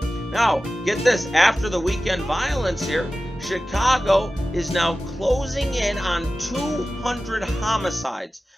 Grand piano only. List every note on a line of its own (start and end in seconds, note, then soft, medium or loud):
0.02 0.28 A#3 medium
0.02 0.28 D4 medium
0.02 0.28 F4 loud
0.32 0.58 A#3 medium
0.32 0.58 D4 medium
0.32 0.58 F4 medium
0.63 0.90 A#3 medium
0.63 0.90 D4 medium
0.63 0.90 F4 medium
0.93 1.20 A#3 medium
0.93 1.21 D4 medium
0.93 1.21 F4 medium
1.25 1.52 A#3 medium
1.25 1.52 D4 medium
1.25 1.52 F4 medium
1.57 1.83 A#3 medium
1.57 1.83 D4 medium
1.57 1.83 F4 medium
1.87 2.14 G3 loud
1.87 2.14 A3 medium
1.87 2.14 F4 loud
2.18 2.45 G3 medium
2.18 2.45 A3 medium
2.18 2.45 F4 medium
2.50 2.76 G3 medium
2.50 2.77 A3 medium
2.50 2.77 F4 medium
2.80 3.07 G3 medium
2.80 3.07 A3 medium
2.80 3.07 F4 loud
3.11 3.38 G3 medium
3.11 3.38 A3 medium
3.11 3.39 F4 medium
3.42 3.69 G3 medium
3.42 3.69 A3 medium
3.42 3.70 F4 medium
3.73 4.00 F3 medium
3.73 4.00 D4 medium
3.73 4.01 E4 loud
4.06 4.32 F3 medium
4.06 4.32 D4 medium
4.06 4.32 E4 medium
4.38 4.64 F3 medium
4.38 4.64 D4 medium
4.38 4.64 E4 medium
4.68 4.94 F3 medium
4.68 4.95 D4 medium
4.68 4.95 E4 medium
4.99 5.25 F3 medium
4.99 5.25 D4 medium
4.99 5.26 E4 medium
5.32 5.57 F3 medium
5.32 5.57 D4 medium
5.32 5.57 E4 medium
5.61 5.88 G3 medium
5.61 5.88 A#3 medium
5.61 5.88 F4 loud
5.92 6.19 G3 medium
5.92 6.19 A#3 medium
5.92 6.19 F4 medium
6.24 6.50 G3 medium
6.24 6.50 A#3 medium
6.24 6.50 F4 medium
6.56 6.81 G3 medium
6.56 6.81 A#3 medium
6.56 6.82 F4 loud
6.87 7.13 G3 medium
6.87 7.13 A#3 medium
6.87 7.13 F4 medium
7.18 7.44 G3 medium
7.18 7.43 A#3 medium
7.18 7.44 F4 medium
7.47 7.74 A#3 loud
7.47 7.74 D4 medium
7.47 7.74 F4 loud
7.80 8.03 A#3 medium
7.80 8.03 D4 medium
7.80 8.03 F4 medium